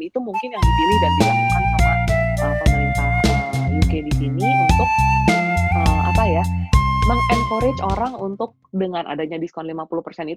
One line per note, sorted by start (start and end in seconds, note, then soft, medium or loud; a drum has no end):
0.34 0.40 A5 medium
0.56 0.64 C6 medium
0.62 0.76 A#1 medium
0.62 1.23 A#5 loud
0.62 kick medium
0.62 closed hi-hat medium
0.92 1.18 F2 medium
0.92 closed hi-hat medium
1.20 1.47 A#2 medium
1.20 1.81 G5 medium
1.20 snare loud
1.20 closed hi-hat medium
1.50 1.63 A#1 medium
1.50 closed hi-hat medium
1.65 2.56 A#1 medium
1.79 2.08 F5 loud
1.79 kick loud
1.79 closed hi-hat medium
2.08 2.35 E5 medium
2.08 kick medium
2.08 snare soft
2.08 closed hi-hat medium
2.37 2.69 D5 medium
2.37 closed hi-hat medium
2.66 2.92 C2 loud
2.66 3.83 F5 medium
2.66 kick medium
2.66 closed hi-hat medium
2.95 3.21 A#1 medium
2.95 closed hi-hat medium
3.24 3.37 C2 medium
3.24 snare medium
3.24 closed hi-hat medium
3.53 3.66 C3 medium
3.53 snare soft
3.53 closed hi-hat medium
3.67 3.93 F2 medium
3.82 kick loud
3.82 closed hi-hat medium
4.11 4.63 C3 medium
4.11 kick medium
4.11 closed hi-hat medium
4.40 4.72 G5 medium
4.40 closed hi-hat soft
4.69 4.82 F2 medium
4.69 5.30 A5 loud
4.69 kick medium
4.69 closed hi-hat medium
4.98 5.24 C2 medium
4.98 closed hi-hat medium
5.27 5.53 F3 medium
5.27 5.74 F5 medium
5.27 snare loud
5.27 closed hi-hat medium
5.56 5.69 F2 medium
5.56 closed hi-hat medium
5.71 6.62 F2 medium
5.71 5.88 G5 medium
5.86 6.44 A5 medium
5.86 kick medium
5.86 closed hi-hat medium
6.15 kick medium
6.15 closed hi-hat medium
6.44 closed hi-hat medium
6.73 6.99 C2 loud
6.73 8.14 C6 loud
6.73 kick loud
6.73 closed hi-hat medium
7.02 7.28 A#1 medium
7.02 kick medium
7.02 closed hi-hat medium
7.31 7.44 C2 loud
7.31 snare loud
7.31 closed hi-hat medium
7.61 7.73 C3 medium
7.61 kick medium
7.61 closed hi-hat medium
7.75 8.01 F2 medium
7.90 kick loud
7.90 snare medium
8.05 snare medium
8.18 8.70 C3 medium
8.18 high tom medium
8.33 mid tom medium
8.48 mid tom medium
8.62 floor tom medium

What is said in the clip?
itu mungkin yang dipilih dan dilakukan sama uh, pemerintah uh, eh, UK di sini untuk uh, apa ya mengencourage orang untuk dengan adanya diskon 50%